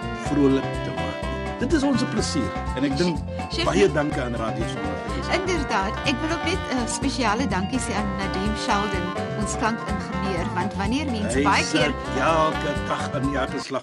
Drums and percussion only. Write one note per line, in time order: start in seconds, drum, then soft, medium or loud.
0.01 closed hi-hat soft
0.01 high conga medium
0.01 low conga medium
0.01 maracas medium
0.15 closed hi-hat soft
0.25 kick medium
0.25 cross-stick medium
0.25 closed hi-hat soft
0.25 low conga medium
0.25 low agogo medium
0.25 maracas medium
0.50 closed hi-hat soft
0.50 low conga medium
0.50 maracas medium
0.62 cross-stick medium
0.62 closed hi-hat soft
0.62 low agogo medium
0.74 kick medium
0.74 closed hi-hat soft
0.74 maracas medium
0.97 cross-stick medium
0.97 closed hi-hat soft
0.97 low conga medium
0.97 low agogo medium
0.97 maracas medium
1.11 closed hi-hat soft
1.22 kick medium
1.22 closed hi-hat soft
1.22 maracas medium
1.46 cross-stick medium
1.46 closed hi-hat soft
1.46 low agogo medium
1.46 maracas medium
1.59 closed hi-hat soft
1.59 high conga medium
1.69 kick medium
1.69 closed hi-hat soft
1.69 maracas medium
1.83 cross-stick medium
1.83 high conga medium
1.83 low agogo medium
1.93 closed hi-hat soft
1.93 low conga medium
1.93 maracas medium
2.07 closed hi-hat soft
2.17 kick medium
2.17 cross-stick medium
2.17 closed hi-hat medium
2.17 low conga medium
2.17 low agogo medium
2.17 maracas medium
2.42 closed hi-hat soft
2.42 low conga medium
2.42 maracas medium
2.55 cross-stick medium
2.55 closed hi-hat soft
2.55 low agogo medium
2.66 kick medium
2.66 closed hi-hat medium
2.66 maracas medium
2.91 cross-stick medium
2.91 closed hi-hat soft
2.91 low conga medium
2.91 low agogo medium
2.91 maracas medium
3.04 closed hi-hat medium
3.04 high conga medium
3.15 kick medium
3.15 closed hi-hat soft
3.15 maracas medium
3.39 cross-stick medium
3.39 closed hi-hat soft
3.39 low agogo medium
3.39 maracas medium
3.52 closed hi-hat soft
3.52 high conga medium
3.64 kick medium
3.64 closed hi-hat soft
3.64 maracas medium
3.76 cross-stick medium
3.76 high conga medium
3.76 low agogo medium
3.88 closed hi-hat medium
3.88 low conga medium
3.88 maracas medium
4.00 closed hi-hat soft
4.12 kick medium
4.12 cross-stick medium
4.12 closed hi-hat medium
4.12 low conga medium
4.12 low agogo medium
4.12 maracas medium
4.36 closed hi-hat soft
4.36 low conga medium
4.36 maracas medium
4.48 cross-stick medium
4.48 closed hi-hat soft
4.48 low agogo medium
4.59 kick medium
4.59 closed hi-hat medium
4.59 maracas medium
4.84 cross-stick medium
4.84 closed hi-hat soft
4.84 low conga medium
4.84 low agogo medium
4.84 maracas medium
4.97 closed hi-hat soft
4.97 high conga medium
5.08 kick medium
5.08 closed hi-hat soft
5.08 maracas medium
5.31 cross-stick medium
5.31 closed hi-hat soft
5.31 low agogo medium
5.31 maracas medium
5.46 closed hi-hat soft
5.46 high conga medium
5.57 kick medium
5.57 closed hi-hat soft
5.57 maracas medium
5.69 cross-stick medium
5.69 high conga medium
5.69 low agogo medium
5.82 closed hi-hat soft
5.82 low conga medium
5.95 closed hi-hat soft
6.04 kick medium
6.04 cross-stick medium
6.04 closed hi-hat medium
6.04 low conga medium
6.04 low agogo medium
6.04 maracas medium
6.29 closed hi-hat medium
6.29 low conga medium
6.29 maracas medium
6.41 cross-stick medium
6.41 closed hi-hat soft
6.41 low agogo medium
6.54 kick medium
6.54 closed hi-hat medium
6.54 maracas medium
6.76 cross-stick medium
6.76 closed hi-hat soft
6.76 low conga medium
6.76 low agogo medium
6.76 maracas medium
6.91 closed hi-hat medium
6.91 high conga medium
7.02 kick medium
7.02 snare soft
7.02 maracas medium
7.25 high tom soft
7.25 low agogo medium
7.25 maracas medium
7.39 high tom soft
7.39 high conga medium
7.50 kick medium
7.50 mid tom medium
7.50 maracas medium
7.61 high conga medium
7.61 low agogo medium
7.73 floor tom medium
7.73 high conga medium
7.73 low conga medium
7.73 maracas medium
7.87 floor tom medium
7.96 kick loud
7.96 cross-stick medium
7.96 closed hi-hat medium
7.96 low conga medium
7.96 low agogo medium
7.96 maracas medium
8.22 closed hi-hat soft
8.22 maracas medium
8.34 cross-stick medium
8.34 closed hi-hat soft
8.34 low agogo medium
8.46 kick medium
8.46 closed hi-hat medium
8.46 maracas loud
8.69 cross-stick medium
8.69 closed hi-hat soft
8.69 low conga medium
8.69 low agogo medium
8.69 maracas medium
8.81 closed hi-hat soft
8.81 high conga medium
8.93 kick medium
8.93 closed hi-hat soft
8.93 maracas medium
9.16 cross-stick medium
9.16 closed hi-hat soft
9.16 low agogo medium
9.16 maracas medium
9.29 closed hi-hat soft
9.29 high conga medium
9.41 kick medium
9.41 closed hi-hat soft
9.41 maracas medium
9.53 cross-stick medium
9.53 low agogo medium
9.64 closed hi-hat medium
9.64 high conga medium
9.64 low conga medium
9.64 maracas medium
9.78 closed hi-hat soft
9.88 kick loud
9.88 cross-stick medium
9.88 closed hi-hat soft
9.88 low conga medium
9.88 low agogo medium
9.88 maracas medium
10.12 closed hi-hat medium
10.25 cross-stick medium
10.25 closed hi-hat medium
10.25 low agogo medium
10.36 kick medium
10.36 closed hi-hat medium
10.36 maracas loud
10.60 cross-stick medium
10.60 closed hi-hat soft
10.60 low conga medium
10.60 low agogo medium
10.60 maracas medium
10.74 closed hi-hat soft
10.74 high conga medium
10.85 kick loud
10.85 closed hi-hat medium
10.85 maracas medium
11.08 cross-stick medium
11.08 closed hi-hat soft
11.08 low agogo medium
11.08 maracas medium
11.22 closed hi-hat medium
11.22 high conga medium
11.32 kick medium
11.32 closed hi-hat soft
11.32 maracas medium
11.45 cross-stick medium
11.45 low agogo medium
11.56 closed hi-hat medium
11.56 high conga medium
11.56 low conga medium
11.56 maracas medium
11.69 closed hi-hat medium
11.80 kick medium
11.80 cross-stick medium
11.80 closed hi-hat medium
11.80 low conga medium
11.80 low agogo medium
11.80 maracas loud
12.04 closed hi-hat medium
12.04 maracas medium
12.16 cross-stick medium
12.16 closed hi-hat soft
12.16 low agogo medium
12.28 kick medium
12.28 closed hi-hat soft
12.28 maracas loud
12.52 cross-stick medium
12.52 closed hi-hat soft
12.52 low agogo medium
12.52 maracas medium
12.65 closed hi-hat soft
12.65 high conga medium
12.75 kick loud
12.75 closed hi-hat soft
12.75 maracas medium
12.99 cross-stick medium
12.99 closed hi-hat soft
12.99 low agogo medium
12.99 maracas medium
13.13 closed hi-hat soft
13.13 high conga medium
13.23 kick medium
13.23 closed hi-hat soft
13.23 maracas medium
13.36 cross-stick medium
13.36 low agogo medium
13.47 closed hi-hat soft
13.47 high conga medium
13.47 low conga medium
13.47 maracas medium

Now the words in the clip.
vrolik te maak nie. Dit is ons plesier en ek dink baie dankie aan Radio Sonnegrense. Inderdaad, ek wil ook net 'n uh, spesiale dankie sê aan Nadim Sheldon, ons klankingenieur, want wanneer mense Hy baie keer elke dag in elke slag